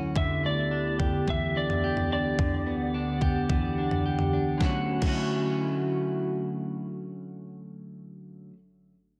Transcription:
Already playing: ambient pad D2 D3 C#4 E4 F#5, clean electric guitar D3 F#3 A3 C#4 F#4
0.16 clean electric guitar D3, ambient pad B3 G4, electric slide guitar E5, kick, floor tom
0.44 clean electric guitar A3, electric slide guitar D5
0.71 clean electric guitar D4
0.99 clean electric guitar G4, kick, floor tom
1.27 clean electric guitar E3, electric slide guitar E5, kick, floor tom
1.55 clean electric guitar D4, electric slide guitar D5
1.70 floor tom
1.84 clean electric guitar G4
1.97 floor tom
2.11 clean electric guitar D4, electric slide guitar D5
2.38 ambient pad D2 G4 F#5, clean electric guitar D3, kick, floor tom
2.66 clean electric guitar B3
2.94 clean electric guitar D4
3.21 clean electric guitar G4, kick, floor tom
3.49 clean electric guitar E3, kick, floor tom
3.78 clean electric guitar D4
3.91 floor tom
4.05 clean electric guitar G4
4.19 floor tom
4.33 clean electric guitar D4
4.58 clean electric guitar D3 F#3, ambient pad D3 A3 C#4 E4 F#4, kick, snare
4.62 clean electric guitar A3 C#4 F#4
5.00 clean electric guitar D3 F#3, kick, crash
5.05 clean electric guitar A3 C#4 F#4

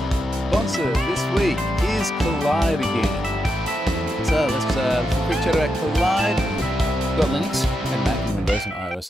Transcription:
Already playing: fingered electric bass C2, overdriven electric guitar C3 E3 G3 C4 E4
0.11 kick, closed hi-hat
0.32 closed hi-hat
0.53 fingered electric bass G2, kick, snare, closed hi-hat
0.74 clean electric guitar E5, closed hi-hat
0.84 fingered electric bass C3
0.95 overdriven electric guitar C3 E3 G3 C4 E4, clean electric guitar D5, kick, closed hi-hat
1.15 fingered electric bass C3, overdriven electric guitar C3 E3 G3 C4 E4, closed hi-hat
1.37 kick, snare, closed hi-hat
1.47 fingered electric bass A1
1.58 clean electric guitar C5, closed hi-hat
1.78 fingered electric bass G1, overdriven electric guitar G2 D3 G3 B3 D4 G4, clean electric guitar A4, kick, closed hi-hat
1.99 clean electric guitar G4, closed hi-hat
2.20 fingered electric bass D2, clean electric guitar A4, kick, snare, closed hi-hat
2.41 clean electric guitar G4, closed hi-hat
2.52 fingered electric bass G2
2.62 kick, closed hi-hat
2.82 fingered electric bass G2, overdriven electric guitar G2 D3 G3 B3 D4 G4, clean electric guitar D5, closed hi-hat
3.02 overdriven electric guitar G2 D3 G3 B3 D4 G4, kick, snare, closed hi-hat
3.14 fingered electric bass G1
3.25 clean electric guitar E5, closed hi-hat
3.44 fingered electric bass A1, overdriven electric guitar A2 E3 A3 C4 A4, clean electric guitar G5, kick, closed hi-hat
3.48 overdriven electric guitar E4
3.66 clean electric guitar E5, closed hi-hat
3.87 fingered electric bass E2, kick, snare, closed hi-hat
4.07 closed hi-hat
4.18 fingered electric bass A2
4.28 clean electric guitar G5, kick, closed hi-hat
4.49 fingered electric bass A2, overdriven electric guitar E3 A3 C4 E4 A4, clean electric guitar D5, closed hi-hat
4.53 overdriven electric guitar A2
4.69 overdriven electric guitar A2 E3 A3 C4, clean electric guitar A4, kick, snare, closed hi-hat
4.74 overdriven electric guitar E4 A4
4.82 fingered electric bass A2
4.90 fingered electric bass A1, overdriven electric guitar A2 F3 A3 C4 F4 A4, closed hi-hat
5.12 kick, closed hi-hat
5.32 clean electric guitar A5, closed hi-hat
5.53 fingered electric bass C2, kick, snare, closed hi-hat
5.75 clean electric guitar G5, closed hi-hat
5.86 fingered electric bass A2
5.95 overdriven electric guitar A2 F3 A3 C4 A4, clean electric guitar G5, kick, closed hi-hat
5.99 overdriven electric guitar F4
6.17 fingered electric bass A2, overdriven electric guitar F3 A3 C4 F4 A4, clean electric guitar A5, closed hi-hat
6.21 overdriven electric guitar A2
6.37 clean electric guitar G5, kick, snare, closed hi-hat
6.50 fingered electric bass G2
6.58 fingered electric bass C2, overdriven electric guitar C3 E3 G3 C4 E4, clean electric guitar E5, closed hi-hat
6.80 clean electric guitar E5, kick, closed hi-hat
7.01 closed hi-hat
7.21 fingered electric bass G2, kick, snare, closed hi-hat
7.43 closed hi-hat
7.54 fingered electric bass C3
7.64 overdriven electric guitar C3 E3 G3 C4 E4, kick, closed hi-hat
7.84 fingered electric bass C3, overdriven electric guitar C3 E3 G3 C4 E4, closed hi-hat
8.06 kick, snare, closed hi-hat
8.17 fingered electric bass A1
8.27 closed hi-hat
8.47 clean electric guitar G5, kick, crash
8.71 clean electric guitar E5
8.91 clean electric guitar G5

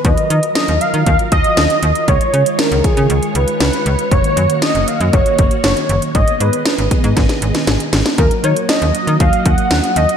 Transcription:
0.04 fm bass D#2, string machine D#3 F#3 F4 A#4, soft synth lead D#5, kick, closed hi-hat
0.18 closed hi-hat
0.30 fm bass D#3, closed hi-hat
0.43 closed hi-hat
0.55 soft synth lead D#5, snare, closed hi-hat
0.68 fm bass D#2, closed hi-hat
0.81 soft synth lead F5, closed hi-hat
0.94 fm bass D#3, closed hi-hat
1.06 fm bass D#2, soft synth lead F5, kick, closed hi-hat
1.19 closed hi-hat
1.32 fm bass D#2, soft synth lead D#5, kick, closed hi-hat
1.44 closed hi-hat
1.57 fm bass D#2, snare, closed hi-hat
1.70 closed hi-hat
1.83 fm bass D#2, closed hi-hat
1.95 closed hi-hat
2.08 fm bass C#2, string machine G#3 C#5, soft synth lead C#5, kick, closed hi-hat
2.21 closed hi-hat
2.33 fm bass C#3, closed hi-hat
2.46 closed hi-hat
2.59 soft synth lead A#4, snare, closed hi-hat
2.72 fm bass C#2, closed hi-hat
2.84 soft synth lead G#4, kick, closed hi-hat
2.97 fm bass C#3, closed hi-hat
3.10 fm bass C#2, closed hi-hat
3.23 closed hi-hat
3.35 fm bass C#2, soft synth lead B4, closed hi-hat
3.48 closed hi-hat
3.60 fm bass C#2, snare, closed hi-hat
3.73 closed hi-hat
3.86 fm bass C#2, closed hi-hat
3.99 closed hi-hat
4.11 fm bass F#1, string machine A#3 F#4, soft synth lead C#5, kick, closed hi-hat
4.24 closed hi-hat
4.37 fm bass F#2, closed hi-hat
4.50 closed hi-hat
4.62 soft synth lead D#5, snare, closed hi-hat
4.75 fm bass F#1, closed hi-hat
4.88 soft synth lead F5, closed hi-hat
5.00 fm bass F#2, soft synth lead D#5, closed hi-hat
5.13 fm bass F#1, soft synth lead C#5, kick, closed hi-hat
5.26 closed hi-hat
5.38 fm bass F#1, kick, closed hi-hat
5.51 closed hi-hat
5.64 fm bass F#1, soft synth lead C#5, snare, closed hi-hat
5.77 closed hi-hat
5.89 fm bass F#1, closed hi-hat
6.02 closed hi-hat
6.15 fm bass G#1, string machine B3 G#4 D#5, soft synth lead D#5, kick, closed hi-hat
6.28 closed hi-hat
6.40 fm bass G#2, soft synth lead B4, closed hi-hat
6.53 closed hi-hat
6.66 snare, closed hi-hat
6.78 fm bass G#1, closed hi-hat
6.91 kick, closed hi-hat
7.04 fm bass G#2, closed hi-hat
7.17 fm bass G#1, kick, snare, closed hi-hat
7.29 snare, closed hi-hat
7.42 fm bass G#1, closed hi-hat
7.55 snare, closed hi-hat
7.67 fm bass G#1, snare, closed hi-hat
7.80 closed hi-hat
7.93 fm bass G#1, snare, closed hi-hat
8.06 snare, closed hi-hat
8.18 fm bass D#2, string machine F#3 A#3 F#4 D#5, soft synth lead A#4, kick, closed hi-hat
8.31 closed hi-hat
8.44 fm bass D#3, soft synth lead C#5, closed hi-hat
8.56 closed hi-hat
8.69 soft synth lead D#5, snare, closed hi-hat
8.82 fm bass D#2, closed hi-hat
8.95 closed hi-hat
9.07 fm bass D#3, closed hi-hat
9.20 fm bass D#2, soft synth lead F5, kick, closed hi-hat
9.33 closed hi-hat
9.45 fm bass D#2, soft synth lead F#5, kick, closed hi-hat
9.58 closed hi-hat
9.71 fm bass D#2, snare, closed hi-hat
9.84 closed hi-hat
9.96 fm bass D#2, soft synth lead D#5, closed hi-hat
10.09 closed hi-hat

